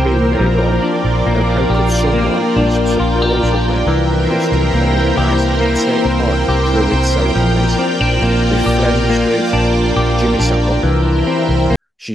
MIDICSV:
0, 0, Header, 1, 4, 480
1, 0, Start_track
1, 0, Tempo, 869565
1, 219, Time_signature, 4, 2, 24, 8
1, 6490, End_track
2, 0, Start_track
2, 0, Title_t, "String machine"
2, 0, Program_c, 0, 50
2, 0, Note_on_c, 0, 64, 76
2, 0, Note_on_c, 0, 70, 67
2, 0, Note_on_c, 0, 72, 72
2, 0, Note_on_c, 0, 79, 77
2, 197, Note_off_c, 0, 79, 0
2, 200, Note_off_c, 0, 72, 0
2, 201, Note_off_c, 0, 64, 0
2, 218, Note_on_c, 0, 74, 66
2, 219, Note_on_c, 0, 79, 82
2, 220, Note_on_c, 0, 65, 78
2, 2119, Note_off_c, 0, 74, 0
2, 2120, Note_off_c, 0, 65, 0
2, 2139, Note_on_c, 0, 64, 77
2, 2139, Note_on_c, 0, 72, 64
2, 4040, Note_off_c, 0, 64, 0
2, 4040, Note_off_c, 0, 72, 0
2, 4055, Note_on_c, 0, 65, 74
2, 4057, Note_on_c, 0, 74, 68
2, 5957, Note_off_c, 0, 79, 0
2, 5958, Note_off_c, 0, 65, 0
2, 5958, Note_off_c, 0, 70, 0
2, 5959, Note_off_c, 0, 74, 0
2, 5983, Note_on_c, 0, 70, 75
2, 5984, Note_on_c, 0, 79, 83
2, 5985, Note_on_c, 0, 64, 72
2, 5988, Note_on_c, 0, 72, 72
2, 6490, Note_off_c, 0, 64, 0
2, 6490, Note_off_c, 0, 70, 0
2, 6490, Note_off_c, 0, 72, 0
2, 6490, Note_off_c, 0, 79, 0
2, 6490, End_track
3, 0, Start_track
3, 0, Title_t, "Clean electric guitar"
3, 0, Program_c, 1, 27
3, 0, Note_on_c, 1, 52, 65
3, 0, Note_on_c, 1, 58, 60
3, 0, Note_on_c, 1, 60, 55
3, 0, Note_on_c, 1, 67, 59
3, 214, Note_off_c, 1, 52, 0
3, 217, Note_on_c, 1, 53, 68
3, 266, Note_off_c, 1, 60, 0
3, 456, Note_on_c, 1, 62, 51
3, 696, Note_off_c, 1, 58, 0
3, 698, Note_on_c, 1, 58, 48
3, 937, Note_off_c, 1, 67, 0
3, 939, Note_on_c, 1, 67, 56
3, 1176, Note_off_c, 1, 58, 0
3, 1178, Note_on_c, 1, 58, 58
3, 1409, Note_off_c, 1, 62, 0
3, 1415, Note_on_c, 1, 62, 53
3, 1652, Note_off_c, 1, 67, 0
3, 1655, Note_on_c, 1, 65, 64
3, 1777, Note_off_c, 1, 65, 0
3, 1777, Note_on_c, 1, 67, 47
3, 1889, Note_off_c, 1, 62, 0
3, 1895, Note_on_c, 1, 62, 52
3, 2136, Note_off_c, 1, 53, 0
3, 2138, Note_on_c, 1, 52, 72
3, 2185, Note_off_c, 1, 62, 0
3, 2186, Note_off_c, 1, 67, 0
3, 2377, Note_on_c, 1, 60, 53
3, 2394, Note_off_c, 1, 58, 0
3, 2617, Note_on_c, 1, 58, 50
3, 2856, Note_on_c, 1, 67, 55
3, 3094, Note_off_c, 1, 58, 0
3, 3097, Note_on_c, 1, 58, 64
3, 3332, Note_off_c, 1, 60, 0
3, 3339, Note_on_c, 1, 60, 58
3, 3578, Note_off_c, 1, 67, 0
3, 3580, Note_on_c, 1, 67, 62
3, 3810, Note_off_c, 1, 60, 0
3, 3817, Note_on_c, 1, 60, 56
3, 4058, Note_off_c, 1, 52, 0
3, 4060, Note_on_c, 1, 53, 72
3, 4106, Note_off_c, 1, 60, 0
3, 4298, Note_on_c, 1, 60, 50
3, 4315, Note_off_c, 1, 58, 0
3, 4420, Note_off_c, 1, 60, 0
3, 4420, Note_on_c, 1, 62, 46
3, 4540, Note_on_c, 1, 58, 50
3, 4779, Note_off_c, 1, 67, 0
3, 4781, Note_on_c, 1, 67, 55
3, 5019, Note_off_c, 1, 58, 0
3, 5021, Note_on_c, 1, 58, 62
3, 5254, Note_off_c, 1, 62, 0
3, 5261, Note_on_c, 1, 62, 58
3, 5498, Note_off_c, 1, 67, 0
3, 5501, Note_on_c, 1, 67, 59
3, 5732, Note_off_c, 1, 62, 0
3, 5739, Note_on_c, 1, 62, 57
3, 5976, Note_off_c, 1, 53, 0
3, 5978, Note_on_c, 1, 52, 69
3, 6027, Note_off_c, 1, 62, 0
3, 6221, Note_on_c, 1, 60, 49
3, 6237, Note_off_c, 1, 58, 0
3, 6460, Note_on_c, 1, 58, 49
3, 6490, Note_off_c, 1, 52, 0
3, 6490, Note_off_c, 1, 58, 0
3, 6490, Note_off_c, 1, 60, 0
3, 6490, Note_off_c, 1, 67, 0
3, 6490, End_track
4, 0, Start_track
4, 0, Title_t, "Fingered electric bass"
4, 0, Program_c, 2, 33
4, 0, Note_on_c, 2, 36, 85
4, 190, Note_off_c, 2, 36, 0
4, 217, Note_on_c, 2, 34, 94
4, 429, Note_off_c, 2, 34, 0
4, 576, Note_on_c, 2, 34, 80
4, 683, Note_off_c, 2, 34, 0
4, 696, Note_on_c, 2, 34, 79
4, 908, Note_off_c, 2, 34, 0
4, 936, Note_on_c, 2, 34, 86
4, 1254, Note_off_c, 2, 34, 0
4, 1414, Note_on_c, 2, 34, 79
4, 1627, Note_off_c, 2, 34, 0
4, 1654, Note_on_c, 2, 34, 85
4, 1867, Note_off_c, 2, 34, 0
4, 1894, Note_on_c, 2, 34, 78
4, 2107, Note_off_c, 2, 34, 0
4, 2133, Note_on_c, 2, 36, 97
4, 2347, Note_off_c, 2, 36, 0
4, 2493, Note_on_c, 2, 36, 80
4, 2601, Note_off_c, 2, 36, 0
4, 2613, Note_on_c, 2, 36, 84
4, 2827, Note_off_c, 2, 36, 0
4, 2854, Note_on_c, 2, 36, 93
4, 3173, Note_off_c, 2, 36, 0
4, 3339, Note_on_c, 2, 36, 88
4, 3550, Note_off_c, 2, 36, 0
4, 3578, Note_on_c, 2, 36, 84
4, 3790, Note_off_c, 2, 36, 0
4, 3819, Note_on_c, 2, 36, 86
4, 4030, Note_off_c, 2, 36, 0
4, 4060, Note_on_c, 2, 34, 105
4, 4270, Note_off_c, 2, 34, 0
4, 4419, Note_on_c, 2, 34, 85
4, 4525, Note_off_c, 2, 34, 0
4, 4538, Note_on_c, 2, 34, 92
4, 4749, Note_off_c, 2, 34, 0
4, 4780, Note_on_c, 2, 34, 94
4, 5096, Note_off_c, 2, 34, 0
4, 5260, Note_on_c, 2, 34, 74
4, 5471, Note_off_c, 2, 34, 0
4, 5499, Note_on_c, 2, 34, 90
4, 5710, Note_off_c, 2, 34, 0
4, 5738, Note_on_c, 2, 34, 81
4, 5949, Note_off_c, 2, 34, 0
4, 5979, Note_on_c, 2, 36, 97
4, 6190, Note_off_c, 2, 36, 0
4, 6341, Note_on_c, 2, 36, 80
4, 6446, Note_off_c, 2, 36, 0
4, 6460, Note_on_c, 2, 36, 86
4, 6490, Note_off_c, 2, 36, 0
4, 6490, End_track
0, 0, End_of_file